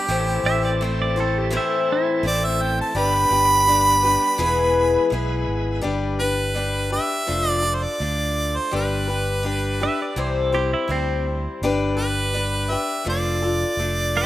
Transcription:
0.00 0.77 G4 loud
0.00 0.10 B4 medium
0.08 0.37 A1 loud
0.08 0.80 A2 medium
0.08 0.81 E3 medium
0.08 2.94 E3 medium
0.08 0.80 A3 medium
0.08 2.94 A3 medium
0.08 0.81 C4 medium
0.08 2.94 C4 medium
0.08 0.81 E4 medium
0.08 2.94 A4 medium
0.08 0.82 C5 medium
0.44 1.57 A1 medium
0.44 0.63 E5 loud
0.65 0.83 D5 medium
0.81 1.17 A3 medium
0.81 1.16 C4 medium
0.81 1.16 E4 medium
0.81 0.99 C5 medium
0.81 1.15 C5 medium
1.02 1.18 D5 medium
1.16 1.50 A3 medium
1.16 1.51 C4 medium
1.16 1.52 E4 medium
1.16 1.52 C5 medium
1.20 1.38 A4 medium
1.38 1.54 G4 medium
1.50 2.23 A2 loud
1.50 2.24 E3 medium
1.50 2.22 A3 medium
1.50 2.23 C4 loud
1.50 2.24 E4 loud
1.50 2.25 C5 loud
1.57 1.90 E4 medium
1.92 2.25 E4 medium
2.23 2.80 A1 loud
2.23 2.94 A3 medium
2.23 2.95 C4 medium
2.23 2.96 E4 medium
2.23 2.97 C5 medium
2.23 2.46 D5 loud
2.44 2.63 E5 medium
2.62 2.78 G5 medium
2.81 2.99 A5 medium
2.95 3.23 G1 loud
2.95 3.31 G3 medium
2.95 4.38 G3 medium
2.95 5.81 B3 medium
2.95 3.32 D4 medium
2.95 4.39 D4 medium
2.95 3.31 G4 medium
2.95 5.81 B4 medium
2.95 3.29 B4 medium
2.95 5.08 B5 loud
3.30 4.16 G1 medium
3.30 3.67 D4 soft
3.30 3.67 G4 soft
3.30 3.67 B4 medium
3.67 4.03 G3 medium
3.67 4.04 D4 medium
3.67 4.03 G4 medium
3.67 4.01 B4 medium
4.03 4.39 D4 soft
4.03 4.39 G4 medium
4.03 4.39 B4 medium
4.38 4.96 E1 loud
4.38 5.11 E3 medium
4.38 5.82 G#3 medium
4.38 5.09 B3 medium
4.38 5.11 E4 medium
4.38 5.82 E4 medium
4.38 5.12 G#4 loud
4.38 5.12 B4 loud
5.10 5.44 B1 medium
5.10 5.81 B3 medium
5.10 5.82 E4 medium
5.10 5.83 G#4 medium
5.10 5.83 B4 medium
5.48 5.80 G#1 medium
5.81 6.97 G1 medium
5.81 6.19 G3 medium
5.81 6.19 D4 medium
5.81 6.19 G4 medium
5.81 6.18 B4 medium
6.19 6.54 D4 soft
6.19 6.56 G4 soft
6.19 6.88 B4 medium
6.19 6.56 B4 medium
6.54 6.91 G3 medium
6.54 6.92 D4 medium
6.54 6.91 G4 medium
6.54 6.89 B4 medium
6.90 7.26 D4 soft
6.90 7.28 G4 soft
6.90 7.27 B4 medium
6.90 7.50 E5 loud
7.27 7.85 F1 medium
7.27 7.64 F3 medium
7.27 7.64 A3 medium
7.27 7.64 D4 medium
7.27 7.63 F4 medium
7.27 7.61 A4 medium
7.50 7.76 D5 loud
7.62 8.00 D4 soft
7.62 8.00 F4 soft
7.62 7.99 A4 medium
7.75 7.85 C5 medium
7.83 8.57 D5 medium
8.00 8.57 D2 medium
8.00 8.71 A3 medium
8.00 8.71 D4 medium
8.00 8.72 F4 medium
8.00 8.73 A4 medium
8.56 8.73 C5 medium
8.71 9.86 G1 loud
8.71 9.08 G3 medium
8.71 9.09 D4 medium
8.71 9.08 G4 medium
8.71 9.06 B4 medium
8.76 10.15 B4 medium
9.08 9.43 D4 soft
9.08 9.45 G4 soft
9.08 9.44 B4 medium
9.43 9.80 G3 medium
9.43 9.81 D4 medium
9.43 9.80 G4 medium
9.43 9.79 B4 medium
9.80 10.17 D4 soft
9.80 10.17 G4 medium
9.80 10.17 B4 medium
9.80 10.00 E5 loud
10.02 10.20 D5 medium
10.16 10.73 C2 medium
10.16 10.53 C3 medium
10.16 10.53 E3 medium
10.16 10.53 G3 medium
10.16 10.53 C4 medium
10.16 10.52 E4 medium
10.16 10.51 C5 medium
10.16 10.38 C5 medium
10.38 10.54 A4 medium
10.52 10.87 G3 soft
10.52 10.88 C4 medium
10.52 10.89 E4 medium
10.52 10.71 G4 medium
10.52 10.89 C5 medium
10.74 10.90 E4 loud
10.88 11.46 D2 medium
10.88 11.61 G3 medium
10.88 11.62 C4 medium
10.88 11.26 C4 medium
10.88 11.62 E4 medium
10.88 11.62 C5 medium
11.62 12.75 G1 medium
11.62 11.98 G3 medium
11.62 11.99 D4 medium
11.62 11.97 G4 medium
11.62 11.95 B4 medium
11.97 12.33 D4 soft
11.97 12.34 G4 medium
11.97 12.33 B4 medium
11.97 12.72 B4 loud
12.33 12.70 G3 medium
12.33 12.70 D4 medium
12.33 12.70 G4 medium
12.33 12.69 B4 medium
12.70 13.05 D4 soft
12.70 13.06 G4 soft
12.70 13.06 B4 medium
12.70 13.06 E5 medium
13.05 13.63 F1 medium
13.05 13.42 F3 medium
13.05 13.42 A3 medium
13.05 13.42 D4 medium
13.05 13.42 F4 medium
13.05 13.41 A4 medium
13.09 14.26 D5 loud
13.42 13.78 D4 soft
13.42 13.79 F4 soft
13.42 13.78 A4 medium
13.77 14.26 F1 medium
13.77 14.26 A3 medium
13.77 14.26 D4 medium
13.77 14.26 F4 medium
13.82 14.26 A4 medium
14.17 14.26 G4 medium
14.17 14.26 C5 medium

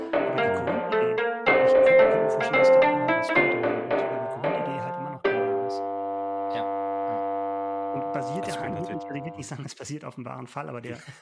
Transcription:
0.00 0.34 E4 medium
0.12 0.68 C3 medium
0.12 frame drum medium
0.38 0.92 A#3 medium
0.66 1.14 F3 medium
0.66 frame drum medium
0.92 1.17 A3 medium
1.18 1.47 A#3 medium
1.46 1.94 F2 medium
1.46 1.85 C4 medium
1.46 frame drum medium
1.75 frame drum medium
1.86 2.01 C4 medium
1.99 2.57 C3 medium
1.99 2.40 A3 medium
1.99 frame drum medium
2.40 2.55 A#3 medium
2.53 3.26 F3 medium
2.53 2.81 C4 medium
2.53 frame drum medium
2.82 3.08 D4 medium
3.08 3.27 E4 medium
3.29 3.35 E4 medium
3.35 3.83 F2 medium
3.35 4.66 F4 medium
3.35 frame drum medium
3.63 frame drum medium
3.90 4.44 C3 medium
3.90 frame drum medium
4.43 5.15 F3 medium
4.43 frame drum medium
5.24 9.65 G2 medium
5.24 9.66 G4 medium
5.24 frame drum medium

